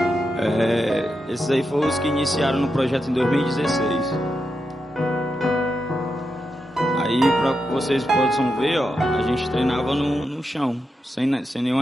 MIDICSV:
0, 0, Header, 1, 2, 480
1, 0, Start_track
1, 0, Tempo, 927357
1, 955, Time_signature, 4, 2, 24, 8
1, 1440, Tempo, 890208
1, 4320, Tempo, 933126
1, 5412, End_track
2, 0, Start_track
2, 0, Title_t, "Grand piano"
2, 0, Program_c, 0, 0
2, 0, Control_c, 0, 64, 127
2, 0, Note_on_c, 0, 35, 61
2, 0, Note_on_c, 0, 42, 47
2, 0, Note_on_c, 0, 51, 42
2, 0, Note_on_c, 0, 54, 38
2, 0, Note_on_c, 0, 56, 45
2, 0, Note_on_c, 0, 59, 63
2, 0, Note_on_c, 0, 65, 81
2, 0, Note_on_c, 0, 68, 67
2, 0, Note_on_c, 0, 71, 94
2, 0, Note_on_c, 0, 77, 97
2, 0, Note_on_c, 0, 80, 83
2, 232, Note_off_c, 0, 42, 0
2, 240, Note_off_c, 0, 51, 0
2, 240, Note_on_c, 0, 51, 39
2, 244, Note_off_c, 0, 54, 0
2, 244, Note_on_c, 0, 54, 42
2, 246, Note_off_c, 0, 56, 0
2, 246, Note_on_c, 0, 56, 50
2, 453, Note_off_c, 0, 65, 0
2, 465, Note_on_c, 0, 75, 80
2, 471, Note_off_c, 0, 77, 0
2, 471, Note_on_c, 0, 63, 60
2, 694, Note_off_c, 0, 51, 0
2, 696, Note_off_c, 0, 54, 0
2, 697, Note_off_c, 0, 56, 0
2, 722, Note_on_c, 0, 51, 37
2, 724, Note_on_c, 0, 56, 43
2, 725, Note_on_c, 0, 54, 35
2, 931, Note_off_c, 0, 63, 0
2, 938, Note_off_c, 0, 51, 0
2, 939, Note_off_c, 0, 54, 0
2, 939, Note_off_c, 0, 56, 0
2, 943, Note_on_c, 0, 73, 100
2, 948, Note_off_c, 0, 75, 0
2, 948, Note_on_c, 0, 61, 69
2, 956, Note_on_c, 0, 30, 54
2, 960, Note_on_c, 0, 42, 61
2, 965, Control_c, 0, 64, 0
2, 966, Note_off_c, 0, 71, 0
2, 967, Note_off_c, 0, 35, 0
2, 968, Note_off_c, 0, 80, 0
2, 970, Note_off_c, 0, 59, 0
2, 970, Note_off_c, 0, 68, 0
2, 1044, Control_c, 0, 64, 127
2, 1192, Note_off_c, 0, 30, 0
2, 1194, Note_off_c, 0, 42, 0
2, 1202, Note_on_c, 0, 52, 44
2, 1206, Note_on_c, 0, 54, 41
2, 1210, Note_on_c, 0, 58, 48
2, 1656, Note_off_c, 0, 61, 0
2, 1661, Note_off_c, 0, 52, 0
2, 1663, Note_off_c, 0, 54, 0
2, 1664, Note_on_c, 0, 71, 88
2, 1665, Note_off_c, 0, 58, 0
2, 1674, Note_on_c, 0, 59, 58
2, 1675, Note_off_c, 0, 73, 0
2, 1682, Note_on_c, 0, 54, 47
2, 1684, Note_on_c, 0, 52, 40
2, 1686, Note_on_c, 0, 58, 52
2, 1898, Note_off_c, 0, 54, 0
2, 1898, Note_off_c, 0, 59, 0
2, 1899, Note_off_c, 0, 52, 0
2, 1900, Note_off_c, 0, 58, 0
2, 1905, Note_on_c, 0, 73, 98
2, 1911, Note_off_c, 0, 71, 0
2, 1912, Note_on_c, 0, 61, 73
2, 1922, Note_on_c, 0, 35, 64
2, 1928, Control_c, 0, 64, 0
2, 2013, Control_c, 0, 64, 127
2, 2150, Note_off_c, 0, 35, 0
2, 2157, Note_on_c, 0, 51, 46
2, 2160, Note_on_c, 0, 59, 47
2, 2161, Note_on_c, 0, 54, 41
2, 2607, Note_off_c, 0, 61, 0
2, 2612, Note_off_c, 0, 51, 0
2, 2613, Note_off_c, 0, 54, 0
2, 2613, Note_off_c, 0, 59, 0
2, 2614, Note_on_c, 0, 71, 79
2, 2621, Note_on_c, 0, 59, 65
2, 2626, Note_off_c, 0, 73, 0
2, 2629, Note_on_c, 0, 51, 44
2, 2632, Note_on_c, 0, 54, 43
2, 2848, Note_off_c, 0, 51, 0
2, 2848, Note_off_c, 0, 71, 0
2, 2849, Note_off_c, 0, 59, 0
2, 2850, Note_off_c, 0, 54, 0
2, 2856, Note_on_c, 0, 71, 94
2, 2863, Note_on_c, 0, 59, 77
2, 2872, Note_on_c, 0, 32, 60
2, 2879, Control_c, 0, 64, 0
2, 2970, Control_c, 0, 64, 127
2, 3106, Note_off_c, 0, 32, 0
2, 3116, Note_off_c, 0, 59, 0
2, 3117, Note_on_c, 0, 51, 46
2, 3120, Note_on_c, 0, 53, 45
2, 3124, Note_on_c, 0, 59, 50
2, 3584, Note_off_c, 0, 51, 0
2, 3586, Note_off_c, 0, 53, 0
2, 3587, Note_off_c, 0, 59, 0
2, 3587, Note_on_c, 0, 83, 108
2, 3589, Note_off_c, 0, 71, 0
2, 3597, Note_on_c, 0, 71, 77
2, 3603, Note_on_c, 0, 51, 43
2, 3605, Note_on_c, 0, 53, 43
2, 3606, Note_on_c, 0, 59, 48
2, 3820, Note_off_c, 0, 51, 0
2, 3821, Note_off_c, 0, 53, 0
2, 3821, Note_off_c, 0, 71, 0
2, 3822, Note_off_c, 0, 59, 0
2, 3832, Note_on_c, 0, 82, 118
2, 3834, Note_off_c, 0, 83, 0
2, 3838, Note_on_c, 0, 70, 88
2, 3849, Control_c, 0, 64, 0
2, 3850, Note_on_c, 0, 34, 65
2, 3929, Control_c, 0, 64, 127
2, 4076, Note_off_c, 0, 34, 0
2, 4087, Note_on_c, 0, 50, 46
2, 4087, Note_on_c, 0, 59, 50
2, 4089, Note_on_c, 0, 56, 40
2, 4295, Note_off_c, 0, 70, 0
2, 4303, Note_on_c, 0, 80, 111
2, 4311, Note_on_c, 0, 68, 77
2, 4314, Note_off_c, 0, 82, 0
2, 4535, Note_off_c, 0, 50, 0
2, 4535, Note_off_c, 0, 59, 0
2, 4536, Note_off_c, 0, 56, 0
2, 4548, Note_on_c, 0, 50, 43
2, 4550, Note_on_c, 0, 59, 46
2, 4552, Note_on_c, 0, 56, 38
2, 4757, Note_on_c, 0, 39, 64
2, 4765, Note_off_c, 0, 68, 0
2, 4767, Note_off_c, 0, 50, 0
2, 4768, Note_off_c, 0, 59, 0
2, 4769, Note_off_c, 0, 56, 0
2, 4773, Note_on_c, 0, 78, 93
2, 4782, Note_off_c, 0, 80, 0
2, 4782, Note_on_c, 0, 66, 86
2, 4785, Note_on_c, 0, 27, 56
2, 4798, Control_c, 0, 64, 0
2, 4891, Control_c, 0, 64, 127
2, 5009, Note_off_c, 0, 39, 0
2, 5023, Note_off_c, 0, 27, 0
2, 5042, Note_on_c, 0, 51, 44
2, 5044, Note_on_c, 0, 54, 47
2, 5044, Note_on_c, 0, 58, 46
2, 5412, Note_off_c, 0, 51, 0
2, 5412, Note_off_c, 0, 54, 0
2, 5412, Note_off_c, 0, 58, 0
2, 5412, Note_off_c, 0, 66, 0
2, 5412, Note_off_c, 0, 78, 0
2, 5412, End_track
0, 0, End_of_file